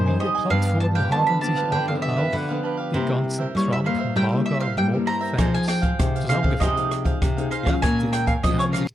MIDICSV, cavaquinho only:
0, 0, Header, 1, 3, 480
1, 0, Start_track
1, 0, Key_signature, -4, "minor"
1, 0, Tempo, 609756
1, 401, Time_signature, 4, 2, 24, 8
1, 6985, End_track
2, 0, Start_track
2, 0, Title_t, "Cavaquinho"
2, 0, Program_c, 0, 24
2, 46, Note_on_c, 0, 80, 48
2, 55, Note_on_c, 0, 75, 48
2, 61, Note_on_c, 0, 72, 42
2, 154, Note_off_c, 0, 80, 0
2, 155, Note_off_c, 0, 72, 0
2, 158, Note_off_c, 0, 75, 0
2, 158, Note_on_c, 0, 67, 53
2, 165, Note_on_c, 0, 72, 55
2, 171, Note_on_c, 0, 75, 59
2, 175, Note_on_c, 0, 80, 61
2, 264, Note_off_c, 0, 80, 0
2, 270, Note_off_c, 0, 67, 0
2, 273, Note_off_c, 0, 72, 0
2, 273, Note_off_c, 0, 75, 0
2, 273, Note_on_c, 0, 80, 72
2, 283, Note_on_c, 0, 75, 59
2, 289, Note_on_c, 0, 72, 59
2, 388, Note_off_c, 0, 80, 0
2, 392, Note_off_c, 0, 75, 0
2, 396, Note_off_c, 0, 72, 0
2, 400, Note_on_c, 0, 62, 74
2, 406, Note_on_c, 0, 67, 65
2, 412, Note_on_c, 0, 71, 78
2, 417, Note_on_c, 0, 77, 78
2, 511, Note_off_c, 0, 62, 0
2, 514, Note_off_c, 0, 67, 0
2, 517, Note_off_c, 0, 71, 0
2, 519, Note_off_c, 0, 77, 0
2, 529, Note_on_c, 0, 77, 49
2, 538, Note_on_c, 0, 71, 44
2, 545, Note_on_c, 0, 67, 38
2, 634, Note_off_c, 0, 71, 0
2, 635, Note_off_c, 0, 77, 0
2, 636, Note_off_c, 0, 67, 0
2, 746, Note_on_c, 0, 77, 70
2, 756, Note_on_c, 0, 71, 60
2, 764, Note_on_c, 0, 67, 63
2, 984, Note_off_c, 0, 77, 0
2, 989, Note_off_c, 0, 71, 0
2, 992, Note_off_c, 0, 67, 0
2, 1005, Note_on_c, 0, 77, 49
2, 1014, Note_on_c, 0, 71, 44
2, 1023, Note_on_c, 0, 67, 42
2, 1108, Note_off_c, 0, 67, 0
2, 1113, Note_off_c, 0, 77, 0
2, 1113, Note_on_c, 0, 62, 53
2, 1115, Note_off_c, 0, 71, 0
2, 1117, Note_on_c, 0, 67, 57
2, 1125, Note_on_c, 0, 71, 51
2, 1131, Note_on_c, 0, 77, 63
2, 1219, Note_off_c, 0, 77, 0
2, 1227, Note_off_c, 0, 62, 0
2, 1227, Note_off_c, 0, 71, 0
2, 1229, Note_off_c, 0, 67, 0
2, 1229, Note_on_c, 0, 77, 76
2, 1236, Note_on_c, 0, 71, 73
2, 1244, Note_on_c, 0, 67, 63
2, 1345, Note_off_c, 0, 77, 0
2, 1349, Note_off_c, 0, 71, 0
2, 1352, Note_off_c, 0, 67, 0
2, 1355, Note_on_c, 0, 62, 67
2, 1362, Note_on_c, 0, 67, 70
2, 1369, Note_on_c, 0, 71, 77
2, 1374, Note_on_c, 0, 77, 72
2, 1468, Note_off_c, 0, 62, 0
2, 1472, Note_off_c, 0, 67, 0
2, 1472, Note_off_c, 0, 77, 0
2, 1475, Note_off_c, 0, 71, 0
2, 1481, Note_on_c, 0, 77, 46
2, 1487, Note_on_c, 0, 71, 44
2, 1496, Note_on_c, 0, 67, 39
2, 1590, Note_off_c, 0, 67, 0
2, 1591, Note_off_c, 0, 77, 0
2, 1594, Note_off_c, 0, 71, 0
2, 1705, Note_on_c, 0, 77, 69
2, 1716, Note_on_c, 0, 71, 61
2, 1722, Note_on_c, 0, 67, 49
2, 1943, Note_off_c, 0, 77, 0
2, 1948, Note_off_c, 0, 71, 0
2, 1951, Note_off_c, 0, 67, 0
2, 1958, Note_on_c, 0, 77, 54
2, 1968, Note_on_c, 0, 71, 46
2, 1979, Note_on_c, 0, 67, 45
2, 2066, Note_off_c, 0, 67, 0
2, 2069, Note_off_c, 0, 77, 0
2, 2071, Note_on_c, 0, 62, 50
2, 2073, Note_off_c, 0, 71, 0
2, 2076, Note_on_c, 0, 67, 47
2, 2082, Note_on_c, 0, 71, 56
2, 2086, Note_on_c, 0, 77, 60
2, 2173, Note_off_c, 0, 77, 0
2, 2183, Note_off_c, 0, 71, 0
2, 2183, Note_on_c, 0, 77, 65
2, 2186, Note_off_c, 0, 62, 0
2, 2188, Note_off_c, 0, 67, 0
2, 2193, Note_on_c, 0, 71, 61
2, 2200, Note_on_c, 0, 67, 59
2, 2302, Note_off_c, 0, 77, 0
2, 2307, Note_off_c, 0, 71, 0
2, 2311, Note_off_c, 0, 67, 0
2, 2312, Note_on_c, 0, 64, 73
2, 2317, Note_on_c, 0, 70, 72
2, 2323, Note_on_c, 0, 72, 77
2, 2328, Note_on_c, 0, 76, 73
2, 2425, Note_off_c, 0, 76, 0
2, 2426, Note_off_c, 0, 64, 0
2, 2429, Note_off_c, 0, 70, 0
2, 2432, Note_off_c, 0, 72, 0
2, 2435, Note_on_c, 0, 76, 53
2, 2444, Note_on_c, 0, 72, 38
2, 2451, Note_on_c, 0, 70, 39
2, 2541, Note_off_c, 0, 70, 0
2, 2544, Note_off_c, 0, 72, 0
2, 2546, Note_off_c, 0, 76, 0
2, 2664, Note_on_c, 0, 76, 65
2, 2673, Note_on_c, 0, 72, 68
2, 2684, Note_on_c, 0, 70, 56
2, 2903, Note_off_c, 0, 76, 0
2, 2907, Note_off_c, 0, 72, 0
2, 2912, Note_off_c, 0, 70, 0
2, 2919, Note_on_c, 0, 76, 49
2, 2929, Note_on_c, 0, 72, 44
2, 2938, Note_on_c, 0, 70, 44
2, 3024, Note_off_c, 0, 70, 0
2, 3025, Note_on_c, 0, 64, 53
2, 3026, Note_off_c, 0, 72, 0
2, 3030, Note_off_c, 0, 76, 0
2, 3033, Note_on_c, 0, 70, 51
2, 3035, Note_on_c, 0, 72, 59
2, 3042, Note_on_c, 0, 76, 56
2, 3128, Note_off_c, 0, 76, 0
2, 3137, Note_on_c, 0, 76, 64
2, 3138, Note_off_c, 0, 72, 0
2, 3143, Note_off_c, 0, 64, 0
2, 3144, Note_off_c, 0, 70, 0
2, 3147, Note_on_c, 0, 72, 66
2, 3153, Note_on_c, 0, 70, 62
2, 3259, Note_off_c, 0, 76, 0
2, 3264, Note_off_c, 0, 72, 0
2, 3267, Note_off_c, 0, 70, 0
2, 3270, Note_on_c, 0, 64, 64
2, 3276, Note_on_c, 0, 70, 67
2, 3281, Note_on_c, 0, 72, 70
2, 3287, Note_on_c, 0, 76, 76
2, 3382, Note_off_c, 0, 76, 0
2, 3385, Note_off_c, 0, 64, 0
2, 3389, Note_off_c, 0, 70, 0
2, 3391, Note_off_c, 0, 72, 0
2, 3391, Note_on_c, 0, 76, 53
2, 3401, Note_on_c, 0, 72, 50
2, 3409, Note_on_c, 0, 70, 41
2, 3498, Note_off_c, 0, 70, 0
2, 3503, Note_off_c, 0, 72, 0
2, 3506, Note_off_c, 0, 76, 0
2, 3618, Note_on_c, 0, 76, 69
2, 3626, Note_on_c, 0, 72, 63
2, 3633, Note_on_c, 0, 70, 50
2, 3860, Note_off_c, 0, 76, 0
2, 3864, Note_off_c, 0, 72, 0
2, 3867, Note_off_c, 0, 70, 0
2, 3873, Note_on_c, 0, 76, 51
2, 3882, Note_on_c, 0, 72, 51
2, 3888, Note_on_c, 0, 70, 44
2, 3981, Note_off_c, 0, 70, 0
2, 3981, Note_on_c, 0, 64, 53
2, 3987, Note_off_c, 0, 72, 0
2, 3987, Note_off_c, 0, 76, 0
2, 3991, Note_on_c, 0, 70, 57
2, 3997, Note_on_c, 0, 72, 54
2, 3999, Note_on_c, 0, 76, 58
2, 4090, Note_off_c, 0, 76, 0
2, 4099, Note_on_c, 0, 76, 72
2, 4100, Note_off_c, 0, 72, 0
2, 4101, Note_off_c, 0, 64, 0
2, 4106, Note_off_c, 0, 70, 0
2, 4109, Note_on_c, 0, 72, 65
2, 4119, Note_on_c, 0, 70, 55
2, 4220, Note_off_c, 0, 76, 0
2, 4225, Note_off_c, 0, 72, 0
2, 4230, Note_off_c, 0, 70, 0
2, 4233, Note_on_c, 0, 63, 78
2, 4241, Note_on_c, 0, 68, 82
2, 4245, Note_on_c, 0, 72, 73
2, 4249, Note_on_c, 0, 77, 74
2, 4347, Note_off_c, 0, 63, 0
2, 4348, Note_off_c, 0, 77, 0
2, 4351, Note_off_c, 0, 68, 0
2, 4353, Note_off_c, 0, 72, 0
2, 4357, Note_on_c, 0, 77, 47
2, 4367, Note_on_c, 0, 72, 48
2, 4377, Note_on_c, 0, 68, 40
2, 4468, Note_off_c, 0, 68, 0
2, 4468, Note_off_c, 0, 72, 0
2, 4469, Note_off_c, 0, 77, 0
2, 4580, Note_on_c, 0, 77, 72
2, 4591, Note_on_c, 0, 72, 67
2, 4599, Note_on_c, 0, 68, 54
2, 4821, Note_off_c, 0, 77, 0
2, 4827, Note_off_c, 0, 72, 0
2, 4830, Note_off_c, 0, 68, 0
2, 4843, Note_on_c, 0, 77, 47
2, 4852, Note_on_c, 0, 72, 48
2, 4859, Note_on_c, 0, 68, 36
2, 4948, Note_off_c, 0, 68, 0
2, 4951, Note_on_c, 0, 63, 54
2, 4953, Note_off_c, 0, 72, 0
2, 4953, Note_off_c, 0, 77, 0
2, 4958, Note_on_c, 0, 68, 55
2, 4962, Note_on_c, 0, 72, 62
2, 4969, Note_on_c, 0, 77, 54
2, 5051, Note_off_c, 0, 77, 0
2, 5060, Note_on_c, 0, 77, 75
2, 5061, Note_off_c, 0, 72, 0
2, 5067, Note_off_c, 0, 63, 0
2, 5070, Note_off_c, 0, 68, 0
2, 5071, Note_on_c, 0, 72, 72
2, 5081, Note_on_c, 0, 68, 60
2, 5181, Note_off_c, 0, 77, 0
2, 5186, Note_off_c, 0, 72, 0
2, 5192, Note_off_c, 0, 68, 0
2, 5194, Note_on_c, 0, 63, 73
2, 5204, Note_on_c, 0, 68, 72
2, 5210, Note_on_c, 0, 72, 74
2, 5214, Note_on_c, 0, 77, 74
2, 5309, Note_off_c, 0, 63, 0
2, 5313, Note_off_c, 0, 68, 0
2, 5315, Note_off_c, 0, 77, 0
2, 5316, Note_off_c, 0, 72, 0
2, 5324, Note_on_c, 0, 77, 51
2, 5335, Note_on_c, 0, 72, 44
2, 5342, Note_on_c, 0, 68, 42
2, 5433, Note_off_c, 0, 68, 0
2, 5433, Note_off_c, 0, 77, 0
2, 5434, Note_off_c, 0, 72, 0
2, 5546, Note_on_c, 0, 77, 63
2, 5556, Note_on_c, 0, 72, 61
2, 5562, Note_on_c, 0, 68, 56
2, 5785, Note_off_c, 0, 77, 0
2, 5790, Note_off_c, 0, 72, 0
2, 5793, Note_off_c, 0, 68, 0
2, 5798, Note_on_c, 0, 77, 50
2, 5806, Note_on_c, 0, 72, 47
2, 5814, Note_on_c, 0, 68, 42
2, 5905, Note_off_c, 0, 68, 0
2, 5907, Note_on_c, 0, 63, 50
2, 5910, Note_off_c, 0, 72, 0
2, 5911, Note_off_c, 0, 77, 0
2, 5914, Note_on_c, 0, 68, 51
2, 5919, Note_on_c, 0, 72, 60
2, 5925, Note_on_c, 0, 77, 58
2, 6015, Note_off_c, 0, 77, 0
2, 6024, Note_on_c, 0, 77, 69
2, 6026, Note_off_c, 0, 63, 0
2, 6026, Note_off_c, 0, 72, 0
2, 6029, Note_off_c, 0, 68, 0
2, 6035, Note_on_c, 0, 72, 62
2, 6044, Note_on_c, 0, 68, 56
2, 6144, Note_off_c, 0, 77, 0
2, 6150, Note_off_c, 0, 72, 0
2, 6154, Note_off_c, 0, 68, 0
2, 6156, Note_on_c, 0, 70, 65
2, 6164, Note_on_c, 0, 73, 70
2, 6168, Note_on_c, 0, 77, 74
2, 6173, Note_on_c, 0, 80, 80
2, 6270, Note_off_c, 0, 70, 0
2, 6273, Note_off_c, 0, 80, 0
2, 6274, Note_off_c, 0, 73, 0
2, 6276, Note_off_c, 0, 77, 0
2, 6283, Note_on_c, 0, 80, 55
2, 6290, Note_on_c, 0, 77, 42
2, 6298, Note_on_c, 0, 73, 36
2, 6385, Note_off_c, 0, 73, 0
2, 6390, Note_off_c, 0, 77, 0
2, 6391, Note_off_c, 0, 80, 0
2, 6504, Note_on_c, 0, 80, 67
2, 6514, Note_on_c, 0, 77, 67
2, 6518, Note_on_c, 0, 73, 60
2, 6741, Note_off_c, 0, 80, 0
2, 6750, Note_off_c, 0, 77, 0
2, 6751, Note_on_c, 0, 80, 54
2, 6752, Note_off_c, 0, 73, 0
2, 6762, Note_on_c, 0, 77, 46
2, 6768, Note_on_c, 0, 73, 43
2, 6860, Note_off_c, 0, 73, 0
2, 6865, Note_on_c, 0, 70, 52
2, 6867, Note_off_c, 0, 77, 0
2, 6868, Note_off_c, 0, 80, 0
2, 6870, Note_on_c, 0, 73, 56
2, 6877, Note_on_c, 0, 77, 56
2, 6883, Note_on_c, 0, 80, 61
2, 6976, Note_off_c, 0, 80, 0
2, 6985, Note_off_c, 0, 70, 0
2, 6985, Note_off_c, 0, 73, 0
2, 6985, Note_off_c, 0, 77, 0
2, 6985, End_track
3, 0, Start_track
3, 0, Title_t, "Muted cavaquinho strokes"
3, 639, Note_on_c, 9, 29, 37
3, 718, Note_off_c, 9, 29, 0
3, 1599, Note_on_c, 9, 29, 43
3, 1677, Note_off_c, 9, 29, 0
3, 2546, Note_on_c, 9, 29, 39
3, 2625, Note_off_c, 9, 29, 0
3, 3504, Note_on_c, 9, 29, 45
3, 3583, Note_off_c, 9, 29, 0
3, 4471, Note_on_c, 9, 29, 39
3, 4550, Note_off_c, 9, 29, 0
3, 5436, Note_on_c, 9, 29, 42
3, 5515, Note_off_c, 9, 29, 0
3, 6393, Note_on_c, 9, 29, 37
3, 6472, Note_off_c, 9, 29, 0
3, 6985, End_track
0, 0, End_of_file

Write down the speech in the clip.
Media Plattformen haben sich aber auch die ganzen Trump-Maga-Mob-Fans zusammengefunden. Ja, die, die haben sich